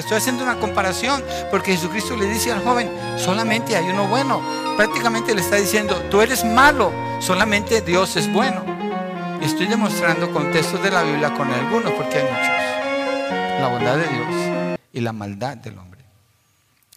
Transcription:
<<
  \new Staff \with { instrumentName = "Violin" } { \time 2/4 \key bes \minor \tempo 4 = 123 bes''8 aes''8 ges''8 f''16 aes''16 | ges''8 f''8 ees''4 | c'''8 bes''8 a''8 f''16 a''16 | aes''8 ges''8 f''8 bes''8 |
aes''8 c'''8 f'''8 ees'''8 | des'''8 c'''8 bes''8 r8 | aes''8 ges''8 f''8 c''8 | bes'4 r4 |
bes'8 aes'8 ges'8 f'16 aes'16 | ges'8 f'8 ees'8 aes'8 | a''16 c'''16 a''16 c'''16 a''16 c'''16 a''16 c'''16 | bes''16 des'''16 bes''16 des'''16 bes''16 des'''16 bes''16 des'''16 |
c'''4 aes''4 | aes''4 bes''4 | c'''8 bes''8 a''4 | }
  \new Staff \with { instrumentName = "Violin" } { \time 2/4 \key bes \minor des''2 | c''4 bes'4 | a'4 c''4 | c''4 bes'4~ |
bes'2~ | bes'4 des''8 des''8 | c''4 c''4 | bes'4 bes'8 c''8 |
bes'8 aes'8 ges'8 f'16 aes'16 | ges'8 f'8 ees'8 aes'8 | c''16 f''16 c''16 f''16 c''16 f''16 c''16 f''16 | bes'16 des''16 bes'16 des''16 bes'16 des''16 bes'16 des''16 |
ees''4 aes''4 | f''4 ges''4 | ges''8 f''8 ees''4 | }
  \new Staff \with { instrumentName = "Cello" } { \time 2/4 \key bes \minor bes,4 f,4 | ees,4 ges,4 | f,4 c,4 | bes,4 des4 |
c4 c'4 | des4 ges,4 | ees,4 f,4 | bes,4 f,4 |
bes'8 aes'8 ges'8 f'16 aes'16 | ges'8 f'8 ees'8 aes'8 | c''8 bes'8 a'8 f'16 a'16 | aes'8 ges'8 f'8 bes'8 |
aes'8 c''8 f''8 ees''8 | des''8 c''8 bes'8 r8 | aes'8 ges'8 f'8 c'8 | }
  \new Staff \with { instrumentName = "Viola" } { \time 2/4 \key bes \minor f'2 | ges'4 ges'8 ees'8 | f'2 | f'4 des'4 |
ees'4 ees'4 | f'2 | ges'4 f'4 | des'4. r8 |
bes8 aes8 ges8 f16 aes16 | ges8 f8 ees8 aes8 | f2 | bes2 |
c'2 | des'4 ges4 | ees4 f4 | }
>>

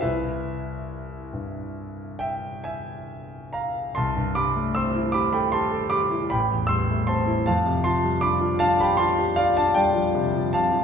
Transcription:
<<
  \new Staff \with { instrumentName = "Grand piano" } { \time 9/8 \key c \major \tempo 4. = 51 <e' b' e''>2~ <e' b' e''>8 <e'' g''>8 <e'' aes''>4 <f'' bes''>8 | <a'' c'''>8 <b'' d'''>8 <c''' e'''>8 <b'' d'''>16 <g'' b''>16 <a'' c'''>8 <b'' d'''>8 <g'' b''>8 <c''' e'''>8 <a'' c'''>8 | <f'' a''>8 <a'' c'''>8 <b'' d'''>8 <f'' a''>16 <g'' b''>16 <a'' c'''>8 <d'' f''>16 <f'' a''>16 <d'' g''>4 <f'' a''>8 | }
  \new Staff \with { instrumentName = "Grand piano" } { \time 9/8 \key c \major c,4. g,2. | c,16 g,16 g16 a16 c'16 e'16 g'16 a'16 g'16 a'16 g'16 e'16 a,,16 e,16 g16 a16 c'16 e'16 | f,16 c16 f16 g16 d'16 f'16 d'16 g'16 f'16 g'16 f'16 d'16 g16 f16 c16 f16 c16 f16 | }
>>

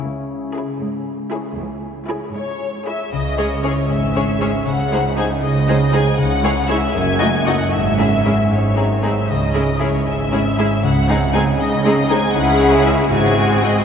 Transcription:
<<
  \new Staff \with { instrumentName = "Violin section" } { \time 6/8 \key cis \minor \tempo 4. = 78 r4 cis''8 r4 cis''8 | r4 cis''8 cis''4 <cis'' e''>8 | dis''4 cis''8 e''4. | fis''4 gis''8 dis''4 gis''8 |
fis''4 e''8 gis''4 fis''8 | e''4. cis''4 e''8 | dis''4 cis''8 e''4. | fis''4 gis''8 dis''4 gis''8 |
fis''4 e''8 gis''4 dis''8 | }
  \new Staff \with { instrumentName = "Violin section" } { \time 6/8 \key cis \minor r4 gis'8 r4 gis'8 | r4 gis'8 r4 gis'8 | r8 <gis' cis''>8 <gis' cis''>8 r8 <gis' cis''>8 <gis' cis''>8 | r8 <gis' bis'>8 <gis' bis'>8 r8 <gis' bis'>8 <gis' bis'>8 |
r8 <gis' cis''>8 <gis' cis''>8 r8 <fis' dis''>8 <fis' dis''>8 | r8 <e' gis'>8 <e' gis'>8 r8 <dis' gis'>8 <dis' gis'>8 | r8 <e' gis'>8 <e' gis'>8 r8 <e' gis'>8 <e' gis'>8 | r8 <dis' gis'>8 <dis' gis'>8 r8 <dis' gis'>8 <dis' gis'>8 |
<e' gis'>4. <fis' gis'>4. | }
  \new Staff \with { instrumentName = "Harp" } { \time 6/8 \key cis \minor << { r2. | r2. | cis8 cis'8 e'8 gis'8 cis'8 gis'8 | cis8 bis8 dis'8 gis'8 bis8 gis'8 |
cis8 cis'8 <e' gis'>8 fis,8 dis'8 <dis' a'>8 | gis,8 cis'8 <e' gis'>8 gis,8 bis8 <dis' gis'>8 | cis8 cis'8 e'8 gis'8 cis'8 gis'8 | cis8 bis8 dis'8 gis'8 bis8 gis'8 |
cis8 cis'8 <e' gis'>8 gis,8 bis8 <fis' gis'>8 | } \\ { <cis cis' e' gis'>2.~ | <cis cis' e' gis'>2.~ | <cis cis' e' gis'>2. | r2. |
r2. | r2. | r2. | r2. |
r2. | } >> }
  \new Staff \with { instrumentName = "Viola section" } { \time 6/8 \key cis \minor r4 e'8 r4 e'8 | r4 e'8 r4 e'8 | r8 <gis cis'>8 <gis cis'>8 r8 <gis cis'>8 <gis cis'>8 | r8 <gis dis'>8 <gis dis'>8 r8 <gis dis'>8 <gis dis'>8 |
r8 <gis e'>8 <gis e'>8 r8 <a dis'>8 <a dis'>8 | r8 <gis cis'>8 <gis cis'>8 r8 <gis bis>8 <gis bis>8 | r8 <gis cis'>8 <gis cis'>8 r8 <gis cis'>8 <gis cis'>8 | r8 <gis bis>8 <gis bis>8 r8 <gis bis>8 <gis bis>8 |
<gis cis'>4. <gis bis>4. | }
  \new Staff \with { instrumentName = "Cello section" } { \clef bass \time 6/8 \key cis \minor cis,4. gis,4. | cis,4. gis,4. | cis4. gis,4. | cis4. cis4. |
cis4. fis,4. | gis,4. gis,4. | cis4. gis,4. | cis4. cis4. |
cis4. gis,4. | }
  \new Staff \with { instrumentName = "Double bass section" } { \clef bass \time 6/8 \key cis \minor r2. | r2. | cis,4. gis,,4. | cis,4. cis,4. |
cis,4. fis,,4. | gis,,4. gis,,4. | cis,4. gis,,4. | cis,4. cis,4. |
cis,4. gis,,4. | }
>>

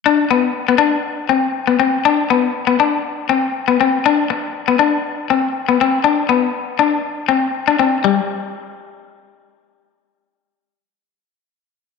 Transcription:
\new Staff \with { instrumentName = "Clean electric guitar" } { \time 4/4 \key b \phrygian \tempo 4 = 120 d'8 b8 r16 b16 d'8 r8 c'8 r16 b16 c'8 | d'8 b8 r16 b16 d'8 r8 c'8 r16 b16 c'8 | d'8 r8. b16 d'8 r8 c'8 r16 b16 c'8 | d'8 b8 r8 d'8 r8 c'8 r16 d'16 c'8 |
g8 r2. r8 | r1 | }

